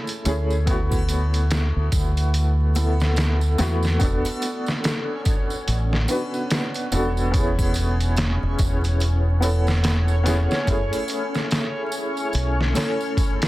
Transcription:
Already playing: A3 C#4 E4 A4
0.07 closed hi-hat, tambourine
0.25 D2 A3 C#4 E4 G#4, closed hi-hat, tambourine
0.50 tambourine
0.65 A3 B3 E4, kick, closed hi-hat, tambourine
0.71 F#4
0.92 kick, tambourine, triangle
1.09 closed hi-hat, tambourine
1.34 closed hi-hat, tambourine
1.51 snare, closed hi-hat, tambourine
1.76 D2
1.92 D2, kick, closed hi-hat, tambourine
2.17 closed hi-hat, tambourine
2.34 closed hi-hat, tambourine
2.75 A3 B3 E4 A4, closed hi-hat, tambourine, triangle
3.00 snare, tambourine
3.16 snare, closed hi-hat, tambourine
3.41 tambourine
3.58 E2 A3 B3 E4 F#4, snare, closed hi-hat, tambourine
3.83 snare, tambourine
3.99 E1 B3 C#4 D4 F#4 C#5, kick, closed hi-hat, tambourine
4.05 A4
4.25 closed hi-hat, tambourine, triangle
4.42 closed hi-hat, tambourine
4.66 snare, tambourine
4.84 snare, closed hi-hat, tambourine
5.25 kick, closed hi-hat, tambourine
5.50 tambourine
5.67 A1, closed hi-hat, tambourine
5.93 snare
6.08 B3 D4 F#4 B4, closed hi-hat, tambourine, triangle
6.34 tambourine
6.50 snare, closed hi-hat, tambourine
6.74 closed hi-hat, tambourine
6.92 E1 B3 D4 F#4 A4, closed hi-hat, tambourine
7.17 tambourine
7.32 B3 C#4 E4, kick, closed hi-hat, tambourine
7.37 G#4
7.59 kick, tambourine, triangle
7.74 closed hi-hat, tambourine
8.01 closed hi-hat, tambourine
8.16 snare, closed hi-hat, tambourine
8.43 E1
8.59 E1, kick, closed hi-hat, tambourine
8.84 closed hi-hat, tambourine
9.00 closed hi-hat, tambourine
9.40 B3 C#4 E4 A4, closed hi-hat, tambourine, triangle
9.67 snare, tambourine
9.84 snare, closed hi-hat, tambourine
10.08 tambourine
10.24 B3 C#4 E4 G#4, snare, closed hi-hat, tambourine
10.51 snare, tambourine
10.65 F#1 A3 C#4 E4, kick, closed hi-hat, tambourine
10.71 G#4
10.93 closed hi-hat, tambourine, triangle
11.08 closed hi-hat, tambourine
11.34 snare, tambourine
11.51 snare, closed hi-hat, tambourine
11.92 tambourine
12.17 tambourine
12.33 B1, closed hi-hat, tambourine
12.61 snare
12.74 A3 C#4 E4 A4, snare, closed hi-hat, tambourine, triangle
13.01 tambourine
13.17 kick, closed hi-hat, tambourine
13.42 snare, closed hi-hat, tambourine

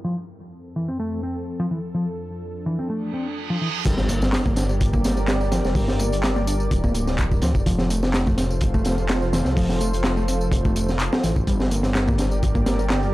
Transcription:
0.04 F2 F3 C4 A4
0.76 E3
0.88 C4
1.00 A3
1.23 C4
1.60 F3
1.71 E3
1.95 F3 D4
2.66 E3
2.79 C4
2.90 A3, reverse cymbal
3.14 C4
3.50 F3
3.61 E3
3.85 G1 G3 G4 A#4 D5, kick, closed hi-hat, crash, tambourine, impact
3.98 snare, tambourine
4.09 A#3, closed hi-hat, tambourine
4.22 snare, tambourine
4.33 snare, clap, closed hi-hat, tambourine
4.46 A#3, kick, tambourine
4.56 D4, snare, closed hi-hat, tambourine
4.69 tambourine
4.81 kick, closed hi-hat, tambourine
4.93 A#3, kick, tambourine
5.04 A#3, snare, closed hi-hat, tambourine
5.17 tambourine
5.28 snare, clap, closed hi-hat, tambourine
5.41 tambourine
5.52 F3, snare, closed hi-hat, tambourine
5.65 F1, snare, tambourine
5.75 G1 G3, kick, open hi-hat, tambourine
5.88 snare, tambourine
5.99 A#3, closed hi-hat, tambourine
6.12 closed hi-hat, tambourine
6.24 snare, clap, closed hi-hat, tambourine
6.36 A#3, tambourine
6.47 D4, closed hi-hat, tambourine
6.60 tambourine
6.71 D1, kick, closed hi-hat, tambourine
6.84 A#3, kick, tambourine
6.94 A#3, closed hi-hat, tambourine
7.07 snare, tambourine
7.18 kick, clap, closed hi-hat, tambourine
7.31 kick, tambourine
7.42 D2 F3, snare, closed hi-hat, tambourine
7.55 F1, kick, tambourine
7.66 F1 F3 F4 A4 C5, kick, closed hi-hat, tambourine
7.79 snare, tambourine
7.90 A3, closed hi-hat, tambourine
8.03 snare, tambourine
8.14 snare, clap, closed hi-hat, tambourine
8.27 A3, kick, tambourine
8.38 C4, snare, closed hi-hat, tambourine
8.50 tambourine
8.61 kick, closed hi-hat, tambourine
8.74 A3, kick, tambourine
8.85 A3, snare, closed hi-hat, tambourine
8.98 tambourine
9.09 snare, clap, closed hi-hat, tambourine
9.22 tambourine
9.33 E3, snare, closed hi-hat, tambourine
9.45 C2, snare, tambourine
9.57 F1 F3, kick, open hi-hat, tambourine
9.69 snare, tambourine
9.81 A3, closed hi-hat, tambourine
9.93 closed hi-hat, tambourine
10.04 snare, clap, closed hi-hat, tambourine
10.17 A3, tambourine
10.28 C4, closed hi-hat, tambourine
10.41 tambourine
10.52 F1, kick, closed hi-hat, tambourine
10.65 A3, kick, tambourine
10.76 A3, closed hi-hat, tambourine
10.89 snare, tambourine
10.99 clap, closed hi-hat, tambourine
11.12 snare, tambourine
11.24 A1 E3, snare, closed hi-hat, tambourine
11.36 kick, tambourine
11.47 G1 G3 G4 A#4 D5, kick, closed hi-hat, tambourine
11.60 snare, tambourine
11.71 A#3, closed hi-hat, tambourine
11.83 snare, tambourine
11.95 snare, clap, closed hi-hat, tambourine
12.07 A#3, kick, tambourine
12.18 D4, snare, closed hi-hat, tambourine
12.31 tambourine
12.43 kick, closed hi-hat, tambourine
12.55 A#3, kick, tambourine
12.66 A#3, snare, closed hi-hat, tambourine
12.79 tambourine
12.90 snare, clap, closed hi-hat, tambourine
13.03 tambourine

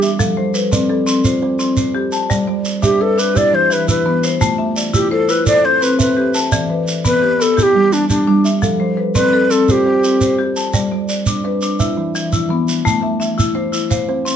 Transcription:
Already playing: G3 D4 G4
0.02 E5, shekere
0.19 F3 A4, shekere
0.37 F3 C5
0.54 B4, shekere
0.72 C4 D5, shekere
0.89 C4 A4
1.06 C4, shekere
1.25 F4 C5, shekere
1.42 C4 C5
1.59 C4, shekere
1.77 C5, shekere
1.94 C4 G4
2.12 A5, shekere
2.30 G3 D5, shekere
2.47 G3 D5
2.65 shekere
2.82 D4 G4 E5, shekere
3.01 D4 A4 B4
3.18 D4 B4, shekere
3.35 E4 G4 D5, shekere
3.53 E3 C5
3.70 E3 B4, shekere
3.87 E4 B4, shekere
4.06 E3 B3
4.23 C5, shekere
4.41 A3 F4, shekere
4.58 A3 E5
4.76 D5, shekere
4.94 E4 F4 G4, shekere
5.11 E4 A4 C5
5.29 E4 B4, shekere
5.46 A4 C5 D5, shekere
5.64 C4 C5
5.81 C4 B4, shekere
5.99 C4 B4 E5, shekere
6.17 C4 G4
6.34 A5, shekere
6.52 E3 D5, shekere
6.69 E3 B4
6.88 shekere
7.05 B3 C4 B4, shekere
7.22 B3 G4
7.40 B3 A4, shekere
7.57 E4 G4 A4, shekere
7.63 G4
7.74 G3 G4
7.92 G3 D4, shekere
8.09 D4 G4, shekere
8.27 G3 D4
8.45 E5, shekere
8.62 F3 A4, shekere
8.80 F3 C5
8.97 B4
9.15 C4 B4 D5, shekere
9.33 C4 A4
9.50 C4 A4, shekere
9.67 F4 A4 C5, shekere
9.71 G4
9.86 C4 C5
10.04 C4, shekere
10.21 C5, shekere
10.39 C4 G4
10.56 A5, shekere
10.74 G3 D5, shekere
10.91 G3 D5
11.09 D5, shekere
11.26 D4, shekere
11.44 D4 B4
11.62 D4, shekere
11.80 E4 E5, shekere
11.97 E3 E4
12.15 E3, shekere
12.32 F3 E4, shekere
12.49 E3 B3
12.68 shekere
12.85 A3 E4, shekere
13.02 A3 E5
13.20 E5, shekere
13.38 E4, shekere
13.55 E4 C5
13.72 E4, shekere
13.90 C5 F5, shekere
14.09 C4 C5
14.25 C4, shekere

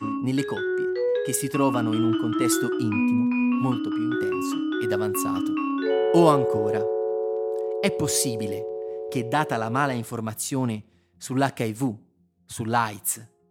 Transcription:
Already playing: C#4
0.38 G#4
0.57 F#4
0.96 B4
1.15 G#4
1.54 C#4
1.74 D#4
1.93 E4
2.13 D#4
2.33 E4
2.52 F#4
2.72 D#4
2.92 B3
3.32 B3
3.52 C#4
3.72 D#4
3.92 D#4
4.12 F#4
4.32 C#4
4.52 D#4
4.72 F#4
5.15 C#4
5.36 D#4
5.57 C#4
5.78 F#4
5.82 A4 C#5
5.90 F#5

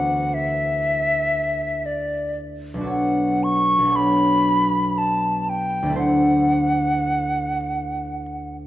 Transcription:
Already playing: D2 D4 E4 F#4 A4 C5 F#5
0.34 E5
1.86 D5
2.74 B1 D4
2.81 F#4 A4
2.87 C#5 F#5
3.44 C#6
3.79 B1 D4
3.85 F#4 A4
3.92 C#5 B5
4.98 A5
5.49 G5
5.83 D2 D4
5.90 E4 A4
5.96 C5 F#5

